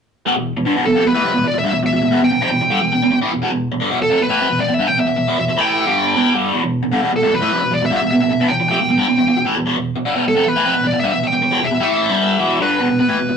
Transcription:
0.26 overdriven electric guitar E2 B2
0.35 overdriven electric guitar E2 B2
0.57 overdriven electric guitar E2 B2
0.65 overdriven electric guitar G2 D3
0.75 overdriven electric guitar E2 B2
0.86 overdriven electric guitar E2 B2, lead electric guitar A4
0.95 overdriven electric guitar F2 C3
1.05 overdriven electric guitar E2 B2, lead electric guitar B4
1.14 overdriven electric guitar A2 E3
1.23 overdriven electric guitar F2 C3
1.34 overdriven electric guitar E2 B2
1.44 overdriven electric guitar E2 B2, lead electric guitar D5
1.54 overdriven electric guitar E2 B2
1.59 lead electric guitar E5
1.64 overdriven electric guitar G2 D3
1.72 overdriven electric guitar E2 B2, lead electric guitar E5
1.83 overdriven electric guitar E2 B2, lead electric guitar E5
1.93 overdriven electric guitar E2 B2
2.02 overdriven electric guitar E2 B2
2.11 overdriven electric guitar E2 B2
2.21 overdriven electric guitar E2 B2, lead electric guitar G5
2.31 overdriven electric guitar E2 B2
2.41 overdriven electric guitar F2 C3, lead electric guitar G5
2.51 overdriven electric guitar E2 B2
2.61 overdriven electric guitar E2 B2
2.70 overdriven electric guitar G2 D3
2.81 overdriven electric guitar E2 B2
2.92 overdriven electric guitar E2 B2
3.02 overdriven electric guitar E2 B2
3.11 overdriven electric guitar E2 B2
3.21 overdriven electric guitar A2 E3
3.32 overdriven electric guitar E2 B2
3.42 overdriven electric guitar E2 B2
3.51 overdriven electric guitar E2 B2
3.72 overdriven electric guitar E2 B2
3.80 overdriven electric guitar G2 D3
3.91 overdriven electric guitar E2 B2
4.00 overdriven electric guitar E2 B2, lead electric guitar A4
4.10 overdriven electric guitar F2 C3
4.20 overdriven electric guitar E2 B2, lead electric guitar B4
4.29 overdriven electric guitar A2 E3
4.40 overdriven electric guitar F2 C3
4.49 overdriven electric guitar E2 B2
4.59 overdriven electric guitar E2 B2, lead electric guitar D5
4.68 overdriven electric guitar E2 B2
4.74 lead electric guitar E5
4.79 overdriven electric guitar G2 D3
4.87 overdriven electric guitar E2 B2, lead electric guitar G5
4.98 overdriven electric guitar E2 B2, lead electric guitar E5
5.07 overdriven electric guitar E2 B2
5.16 overdriven electric guitar E2 B2
5.27 overdriven electric guitar E2 B2
5.38 overdriven electric guitar E2 B2, lead electric guitar E5
5.48 overdriven electric guitar E2 B2
5.57 overdriven electric guitar A2 E3 A3, lead electric guitar G5
5.86 overdriven electric guitar G2 D3 G3
6.16 overdriven electric guitar E2 B2 E3
6.34 overdriven electric guitar G2 D3 G3
6.53 overdriven electric guitar E2 B2
6.63 overdriven electric guitar E2 B2
6.83 overdriven electric guitar E2 B2
6.92 overdriven electric guitar G2 D3
7.02 overdriven electric guitar E2 B2
7.12 overdriven electric guitar E2 B2
7.16 lead electric guitar A4
7.22 overdriven electric guitar F2 C3
7.32 overdriven electric guitar E2 B2, lead electric guitar B4
7.41 overdriven electric guitar A2 E3
7.51 overdriven electric guitar F2 C3
7.62 overdriven electric guitar E2 B2
7.71 overdriven electric guitar E2 B2, lead electric guitar D5
7.81 overdriven electric guitar E2 B2
7.86 lead electric guitar E5
7.90 overdriven electric guitar G2 D3
7.97 lead electric guitar E5
8.01 overdriven electric guitar E2 B2
8.11 overdriven electric guitar E2 B2, lead electric guitar E5
8.21 overdriven electric guitar E2 B2
8.29 overdriven electric guitar E2 B2
8.40 overdriven electric guitar E2 B2
8.48 overdriven electric guitar E2 B2, lead electric guitar G5
8.60 overdriven electric guitar E2 B2
8.69 overdriven electric guitar F2 C3, lead electric guitar G5
8.80 overdriven electric guitar E2 B2
8.89 overdriven electric guitar E2 B2
8.98 overdriven electric guitar G2 D3
9.08 overdriven electric guitar E2 B2
9.18 overdriven electric guitar E2 B2
9.28 overdriven electric guitar E2 B2
9.37 overdriven electric guitar E2 B2
9.45 overdriven electric guitar A2 E3
9.56 overdriven electric guitar E2 B2
9.66 overdriven electric guitar E2 B2
9.77 overdriven electric guitar E2 B2
9.96 overdriven electric guitar E2 B2
10.05 overdriven electric guitar G2 D3
10.15 overdriven electric guitar E2 B2
10.26 overdriven electric guitar E2 B2, lead electric guitar A4
10.35 overdriven electric guitar F2 C3
10.45 overdriven electric guitar E2 B2, lead electric guitar B4
10.56 overdriven electric guitar A2 E3
10.65 overdriven electric guitar F2 C3
10.75 overdriven electric guitar E2 B2
10.84 overdriven electric guitar E2 B2, lead electric guitar D5
10.93 overdriven electric guitar E2 B2
11.00 overdriven electric guitar G2 D3, lead electric guitar E5
11.13 overdriven electric guitar E2 B2, lead electric guitar E5
11.24 overdriven electric guitar E2 B2, lead electric guitar G5
11.32 overdriven electric guitar E2 B2
11.42 overdriven electric guitar E2 B2
11.51 overdriven electric guitar E2 B2
11.61 overdriven electric guitar E2 B2, lead electric guitar E5
11.71 overdriven electric guitar E2 B2
11.80 overdriven electric guitar A2 E3 A3, lead electric guitar E5
12.09 overdriven electric guitar G2 D3 G3
12.38 overdriven electric guitar E2 B2 E3
12.60 overdriven electric guitar G2 D3 G3, lead electric guitar B4
12.79 overdriven electric guitar E2 B2
12.89 overdriven electric guitar E2 B2
12.99 overdriven electric guitar E2 B2, lead electric guitar B4
13.08 overdriven electric guitar A2 E3
13.18 overdriven electric guitar E2 B2
13.29 overdriven electric guitar E2 B2

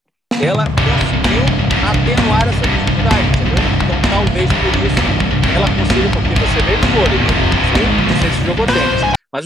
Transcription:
0.31 snare
0.43 high tom
0.55 mid tom
0.66 floor tom
0.78 picked electric bass C1, distorted electric guitar C2 G2 C3, kick, crash
1.01 picked electric bass C1, distorted electric guitar C2 G2, kick
1.13 picked electric bass C1, distorted electric guitar C2 G2
1.24 picked electric bass D#1, distorted electric guitar D#2 A#2, kick, snare, crash
1.35 picked electric bass C1, distorted electric guitar C2 G2
1.47 picked electric bass C1, distorted electric guitar C2 G2, kick
1.58 picked electric bass C1, distorted electric guitar C2 G2
1.70 picked electric bass C1, distorted electric guitar C2 G2, kick, crash
1.82 picked electric bass C1, distorted electric guitar C2 G2
1.94 picked electric bass C1, distorted electric guitar C2 G2, kick
2.05 picked electric bass C1, distorted electric guitar C2 G2
2.17 picked electric bass A#1, distorted electric guitar A#2 F3, kick, snare, crash
2.29 picked electric bass C1, distorted electric guitar C2 G2
2.41 kick
2.52 picked electric bass C1, distorted electric guitar C2 G2
2.63 picked electric bass C1, distorted electric guitar C2 G2, kick, crash
2.75 picked electric bass C1, distorted electric guitar C2 G2
2.87 picked electric bass C1, distorted electric guitar C2 G2, kick
2.99 picked electric bass C1, distorted electric guitar C2 G2
3.10 picked electric bass D#1, distorted electric guitar D#2 A#2, kick, snare, crash
3.22 picked electric bass C1, distorted electric guitar C2 G2
3.34 kick
3.45 picked electric bass C1, distorted electric guitar C2 G2
3.57 picked electric bass G1, distorted electric guitar G2 D3, kick, crash
3.69 picked electric bass C1, distorted electric guitar C2 G2
3.80 picked electric bass C1, distorted electric guitar C2 G2, kick
3.92 picked electric bass C1, distorted electric guitar C2 G2
4.03 picked electric bass D#1, distorted electric guitar D#2 A#2, kick, snare, crash
4.15 picked electric bass C1, distorted electric guitar C2 G2
4.27 kick
4.38 picked electric bass C1, distorted electric guitar C2 G2
4.50 picked electric bass C1, distorted electric guitar C2 G2 C3, kick, crash
4.74 picked electric bass C1, distorted electric guitar C2 G2, kick
4.85 picked electric bass C1, distorted electric guitar C2 G2
4.97 picked electric bass D#1, distorted electric guitar D#2 A#2, kick, snare, crash
5.08 picked electric bass C1, distorted electric guitar C2 G2
5.20 picked electric bass C1, distorted electric guitar C2 G2, kick
5.31 picked electric bass C1, distorted electric guitar C2 G2
5.43 picked electric bass C1, distorted electric guitar C2 G2, kick, crash
5.55 picked electric bass C1, distorted electric guitar C2 G2
5.67 picked electric bass C1, distorted electric guitar C2 G2, kick
5.78 picked electric bass C1, distorted electric guitar C2 G2
5.90 picked electric bass A#1, distorted electric guitar A#2 F3, kick, snare, crash
6.01 picked electric bass C1, distorted electric guitar C2 G2
6.13 kick
6.24 picked electric bass C1, distorted electric guitar C2 G2
6.36 picked electric bass G#1, distorted electric guitar G#2 D#3 G#3, kick, crash
6.60 kick
6.82 picked electric bass C1, distorted electric guitar C2 G2 C3, kick, snare, crash
7.06 picked electric bass D#1, distorted electric guitar D#2 A#2, kick
7.17 picked electric bass C1, distorted electric guitar C2 G2
7.29 picked electric bass F1, distorted electric guitar F2 C3 F3, kick, crash
7.52 picked electric bass C1, distorted electric guitar C2 G2 C3, kick
7.75 picked electric bass G#1, distorted electric guitar G#2 D#3 G#3, kick, snare, crash
7.98 picked electric bass A#1, distorted electric guitar A#2 F3, high tom
8.10 picked electric bass A#1, distorted electric guitar A#2 F3, snare
8.21 picked electric bass C1, distorted electric guitar C2 G2, kick, open hi-hat
8.33 picked electric bass C1, distorted electric guitar C2 G2
8.45 picked electric bass C1, distorted electric guitar C2 G2
8.57 picked electric bass C1, distorted electric guitar C2 G2
8.68 picked electric bass A#1, distorted electric guitar A#2 F3 A#3, lead electric guitar C5, snare, open hi-hat
8.92 picked electric bass C1, distorted electric guitar C2 G2
9.03 picked electric bass C1, distorted electric guitar C2 G2, lead electric guitar G#5

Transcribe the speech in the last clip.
ela conseguiu atenuar essa dificuldade, entendeu? Então, talvez por isso ela consiga, porque você veio do vôlei, Nori, você não sei se jogou tênis, mas